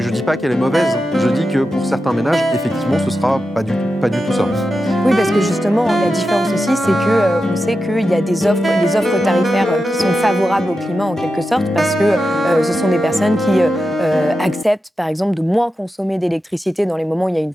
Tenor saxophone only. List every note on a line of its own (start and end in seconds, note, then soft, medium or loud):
0.74 0.96 E4 loud
0.95 1.13 D4 medium
1.14 1.37 C4 medium
1.35 1.53 D4 medium
2.32 2.55 E4 medium
2.53 2.74 D4 medium
2.72 2.90 C4 medium
2.92 3.03 D4 medium
4.12 4.28 D4 medium
4.30 4.53 B3 medium
4.52 4.69 C4 medium
4.71 4.93 D4 medium
4.91 5.08 F4 medium
5.11 5.33 G4 loud
5.32 5.48 G#4 medium
5.50 5.73 B3 medium
5.72 5.88 D4 medium
5.89 6.11 F4 loud
6.10 6.27 E4 medium
6.28 6.49 F4 loud
6.48 6.65 D4 medium
6.67 7.60 C#4 loud
8.64 8.85 E4 loud
8.84 9.02 D4 medium
9.05 9.26 B3 medium
9.25 9.42 C4 medium
9.44 9.66 B3 medium
9.65 9.82 A#3 medium
9.84 10.76 B3 loud
11.78 12.19 D#4 medium
12.17 12.58 C#4 loud
12.57 13.18 A#3 medium
13.17 13.35 C4 medium
13.36 13.78 C4 medium
13.77 14.53 D#4 medium